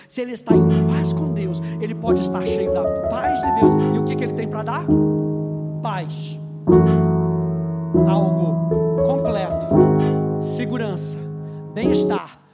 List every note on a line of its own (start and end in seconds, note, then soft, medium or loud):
0.50 3.61 F#2 soft
0.50 3.61 E3 soft
0.50 3.62 A3 soft
0.50 2.08 F#4 soft
2.07 3.62 F#3 soft
2.07 3.62 C#4 soft
2.07 3.61 F#4 soft
2.47 2.69 A4 soft
2.66 2.92 C#5 soft
2.84 3.21 D#5 soft
3.04 3.37 E5 soft
3.24 3.46 F#5 soft
3.43 3.69 A5 soft
3.61 6.68 G#2 soft
3.61 4.87 D#3 soft
3.61 6.69 C4 soft
3.61 6.69 F#4 soft
4.88 6.68 D#3 soft
4.88 6.68 G#3 soft
4.88 6.69 D#4 soft
6.67 9.76 F#2 soft
6.67 7.93 E3 soft
6.67 9.77 A3 soft
6.72 9.75 F#4 medium
7.94 9.75 E3 soft
7.94 9.76 F#3 soft
7.94 9.76 E4 soft
8.71 9.12 A4 soft
8.98 9.48 C#5 soft
9.25 9.65 D#5 soft
9.50 9.91 E5 soft
9.71 12.18 G#2 soft
9.71 12.18 D#3 soft
9.71 12.18 C4 soft
9.76 12.18 F#4 soft
11.82 12.18 F#3 soft
11.82 12.18 D#4 soft
11.82 12.18 G#4 soft